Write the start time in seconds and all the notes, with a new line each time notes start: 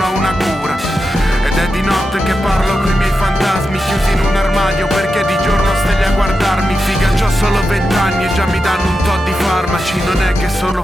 Already playing: A2 A4 C5 D5 F#5
0.15 G1 G2 F3 B3 D4 F4 G4 B4 D5, pandeiro
0.34 G2, pandeiro
0.47 F2 F4 G4 B4 D5, pandeiro
0.63 F3 B3 D4 G4 B4 D5, pandeiro
0.83 E2 D3 G5, pandeiro
1.01 G4 B4 D5, pandeiro
1.15 D2 F3 B3 D4 F4 G4 B4 D5 A5, pandeiro
1.31 F4 G4 B4 D5, pandeiro
1.50 C2 C3 G3 B3 E4 G4 B4 C5 E5, pandeiro
1.69 pandeiro
1.83 G3 B3 E4 G4 B4 C5 E5 G5, pandeiro
1.99 G4 B4 C5 E5, pandeiro
2.19 C2 G2, pandeiro
2.37 G3 B3 E4 B4 C5 E5, pandeiro
2.51 G4 B4 C5 E5, pandeiro
2.67 C2 A3 F4 G4 B4 C5 E5, pandeiro
2.87 C2 C3 G4 A4 F5 A5, pandeiro
3.05 pandeiro
3.19 G4 A4 F5 G5 A5, pandeiro
3.34 C2 A3 F4 G4 F5 A5, pandeiro
3.53 C#2 C3 A5, pandeiro
3.62 G5
3.72 G4 F5 A5, pandeiro
3.81 G5
3.87 A3 F4 G4 A4 E5 F5 A5, pandeiro
4.03 G4 A4 F5 A5, pandeiro
4.22 D2 D3 F3 A3 E4 A4 D5 F5, pandeiro
4.42 pandeiro
4.55 F3 A3 E4 A4 D5 F5, pandeiro
4.71 E4 A4 D5 F5, pandeiro
4.90 D2 A2, pandeiro
5.09 F3 A3 E4 A4 D5 F5, pandeiro
5.23 E4 A4 D5 F5, pandeiro
5.39 D2 G3 B3 D4 A4 D5 F5, pandeiro
5.58 G1 G2 D4 G4 B4 D5, pandeiro
5.77 pandeiro
5.91 D4 G4 B4 D5, pandeiro
6.06 G1 G3 B3 D4 G4 B4 D5, pandeiro
6.27 G1 D3 F5, pandeiro
6.45 G4 B4 D5, pandeiro
6.59 G3 B3 D4 G4 B4 D5 G5, pandeiro
6.75 D4 G4 B4 D5, pandeiro
6.94 A1 A2 G3 C#4 E4 G4 A4 C#5 G5, pandeiro
7.13 pandeiro
7.27 G3 C#4 E4 G4 A4 C#5 G5 A5, pandeiro
7.42 G4 A4 C#5 G5, pandeiro
7.63 A1 E3, pandeiro
7.80 G3 C#4 E4 A4 C#5 G5, pandeiro
7.95 G4 A4 C#5 F5 G5, pandeiro
8.10 A1 C4 F4 A4 C#5 G5, pandeiro
8.30 D2 D3 D4 A4 C5 F5, pandeiro
8.49 pandeiro
8.63 D4 A4 C5 F5 A5, pandeiro
8.78 D2 C4 F4 A4 C5 F5, pandeiro
8.99 D2 A2, pandeiro
9.17 A4 C5 F5, pandeiro
9.31 C4 D4 F4 A4 C5 F5, pandeiro
9.47 D4 A4 C5 F5, pandeiro
9.67 G1 G3 D4 F4 G4 B4 D5 E5, pandeiro
9.85 pandeiro
9.99 D4 F4 G4 B4 D5 F5, pandeiro
10.15 F4 G4 B4 D5, pandeiro
10.35 G1 D3 G5, pandeiro
10.53 D4 F4 G4 B4 D5, pandeiro
10.67 F4 G4 B4, pandeiro